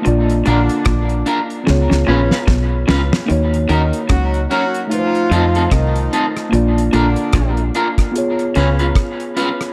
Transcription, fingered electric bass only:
X:1
M:4/4
L:1/16
Q:"Swing 16ths" 1/4=74
K:Bbphr
V:1 name="Fingered electric bass" clef=bass
B,,,2 B,,, z B,,,2 z2 D,, D,, B,,, z C,,2 D,, z | E,,2 E,, z D,,2 z4 F,,2 =C,,2 z2 | B,,,2 B,,, z B,,,2 z4 D,,2 z4 |]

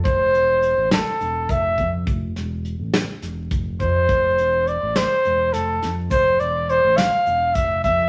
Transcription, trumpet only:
X:1
M:7/8
L:1/16
Q:1/4=104
K:F
V:1 name="Trumpet"
c6 A4 e3 z | z12 c2- | c4 d2 c4 A3 z | c2 d2 c2 f4 e2 e2 |]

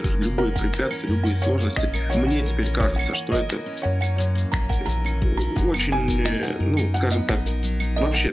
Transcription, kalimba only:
X:1
M:4/4
L:1/16
Q:1/4=87
K:F#mix
V:1 name="Kalimba"
z2 f f z3 f f z3 f f z2 | z f f z3 f f z2 a f a z2 a | f z3 d f z3 d f z3 d f |]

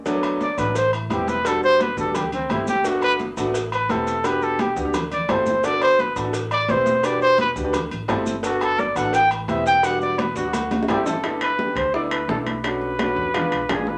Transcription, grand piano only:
X:1
M:4/4
L:1/16
Q:1/4=172
K:G
V:1 name="Grand piano"
[F,A,B,D]4 z2 [F,A,B,D] [F,A,B,D] z4 [G,B,CE]3 z | [G,B,DF]4 z2 [G,B,DF] [G,B,DF] z4 [A,CEG]3 z | [A,B,DF]4 z2 [A,B,DF] [A,B,DF] z4 [B,CEG]3 z | [B,DFG]4 z2 [B,DFG] [B,DFG] z4 [CEGA]3 z |
[B,DFA]4 z2 [B,DFA] [B,DFA] z4 [CEGB]3 z | [DFGB]4 z2 [DFGB] [DFGB] z4 [CEGA]3 z | [B,DFA]4 z2 [B,DFA] [B,DFA] z4 [B,CEG]3 z | [G,B,DF]4 z2 [G,B,DF] [G,B,DF] z4 [G,A,CE]3 z |
[A,B,DE]3 z [A,B,DG]3 z [A,B,DE]3 z [A,B,DE]3 z | [A,^CDF]3 z [A,CDF]3 z [^G,B,D=F]3 z [G,B,DF]3 z |]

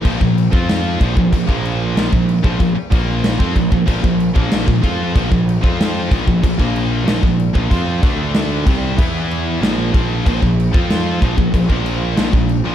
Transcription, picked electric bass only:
X:1
M:4/4
L:1/16
Q:1/4=94
K:Bblyd
V:1 name="Picked electric bass" clef=bass
B,,, B,,,2 F,,3 B,,, B,,, B,,, B,,,3 B,,, B,,,2 B,,, | B,,, z B,,,3 F,, B,,, B,,, B,,, B,,,2 B,,,2 B,,, F,,2 | B,,, B,,,2 F,,3 B,,, B,,, B,,, B,,,3 B,,, B,,,2 B,,, | F,,2 D,,4 C,,2 E,,4 B,,,2 B,,,2 |
B,,, B,,,2 F,,3 B,,, B,,, B,,, B,,,3 B,,, B,,,2 B,,, |]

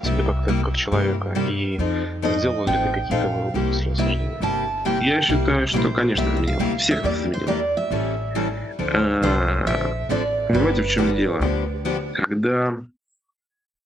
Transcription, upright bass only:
X:1
M:4/4
L:1/8
Q:"Swing" 1/4=137
K:Cmix
V:1 name="Upright bass" clef=bass
C,,4 G,,4 | F,,4 A,,,2 B,,,2 | C,,4 G,,,4 | C,,2 B,,,2 C,,2 D,,2 |
E,,4 A,,,4 | D,,2 C,,2 B,,,2 A,,,2 | G,,,4 D,,4 |]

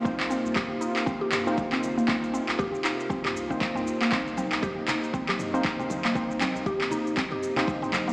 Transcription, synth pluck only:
X:1
M:4/4
L:1/16
Q:"Swing 16ths" 1/4=118
K:Cm
V:1 name="Synth pluck"
C z C z G z E z C G z C z C z B, | C z C z G z E z C G z C z C z B, | C z C z G z E z C G z C z C z B, | C z C z G z E z C G z C z C z B, |]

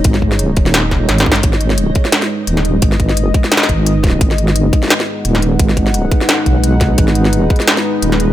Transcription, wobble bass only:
X:1
M:4/4
L:1/8
Q:"Swing 16ths" 1/4=173
K:G#m
V:1 name="Wobble bass" clef=bass
G,,,3 D,,,3 G,,,2 | G,,,3 z3 D,,,2 | G,,,3 z2 G,,,3 | G,,,3 z3 D,,,2 |
G,,,3 z2 B,,,3 | G,,,3 z3 D,,,2 |]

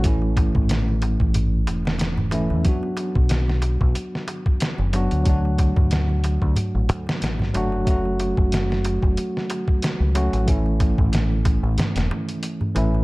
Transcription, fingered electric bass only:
X:1
M:4/4
L:1/16
Q:"Swing 16ths" 1/4=92
K:Amix
V:1 name="Fingered electric bass" clef=bass
A,,,3 A,,,4 A,,,3 E,,,4- E,,, E,, | z3 B,,,4 B,,, z4 z F,,,2 D,,- | D,,3 D,,4 D,, z A,,, D,, z A,,,2 F,,,2- | F,,,3 F,,,4 F,,, z4 z C,,2 A,,,- |
A,,,3 A,,,4 A,,, z E,,, z4 A,,,2 |]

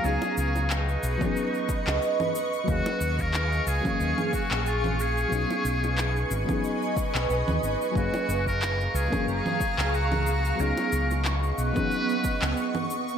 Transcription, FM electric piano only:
X:1
M:4/4
L:1/16
Q:"Swing 16ths" 1/4=91
K:C#mix
V:1 name="FM electric piano"
[F,B,CDG]6- [F,B,CDG] [F,B,CDG]6- [F,B,CDG] z2 | [F,A,CGe]6- [F,A,CGe] [F,A,CGe]8- [F,A,CGe] | [F,B,CDG]6- [F,B,CDG] [F,B,CDG]8- [F,B,CDG] | [F,A,CGe]6- [F,A,CGe] [F,A,CGe]8- [F,A,CGe] |
[F,B,CDG]6- [F,B,CDG] [F,B,CDG]6- [F,B,CDG] z2 |]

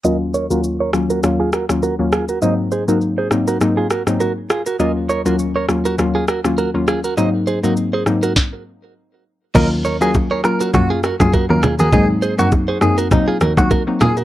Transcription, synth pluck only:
X:1
M:4/4
L:1/16
Q:"Swing 16ths" 1/4=101
K:Ebdor
V:1 name="Synth pluck"
[E,,G,B,DF]3 [E,,G,B,DF]3 [E,,G,B,DF]2 [E,,G,B,DF] z2 [E,,G,B,DF] z [E,,G,B,DF] z2 | [A,,G,B,CE]3 [A,,G,B,CE]3 [A,,G,B,CE]2 [A,,G,B,CE] z2 [A,,G,B,CE] z4 | [E,,G,B,DF]3 [E,,G,B,DF]3 [E,,G,B,DF]2 [E,,G,B,DF] z2 [E,,G,B,DF] z [E,,G,B,DF] z2 | [A,,G,B,CE]3 [A,,G,B,CE]3 [A,,G,B,CE]2 z8 |
[G,B,DF]3 [G,B,DF]3 [G,B,DF]2 [G,B,DF] z2 [G,B,DF] z [G,B,DF] z2 | [G,B,CE]3 [G,B,CE]3 [G,B,CE]2 [G,B,CE] z2 [G,B,CE] z [G,B,CE] z2 |]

